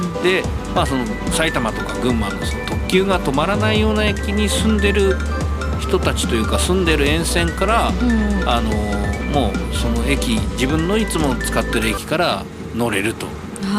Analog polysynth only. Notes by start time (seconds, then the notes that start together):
0.14 A3 C4 D4 G4 B4
0.44 G3 B3 D4 F#4 B4
1.27 G3 B3 D4 F#4 B4
2.10 G3 B3 D4 F#4 B4
3.13 G3 B3 D4 F#4 D5
3.54 G3 B3 D4 F#4 B4
3.75 A3 C4 D4 G4 C5
4.58 A3 C4 D4 G4 C5
5.41 A3 C4 D4 G4 C5
6.44 A3 C4 D4 G4 D5
6.85 A3 B3 D4 F#4 B4
7.06 A3 B3 D4
7.89 B3 D4 F#4 B4
8.72 A3 B3 D4 F#4 B4
9.75 A3 B3 D4 F#4 D5
10.17 A3 C4 D4 G4 B4
10.37 A3 C4 D4 G4 B4
11.20 A3 C4 D4 G4 B4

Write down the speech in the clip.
ん。でまあその埼玉とか群馬のその特急が止まらないような駅に住んでる人たちというか住んでる沿線から、うん。うんあのーもうその駅自分のいつも使ってる駅から乗れると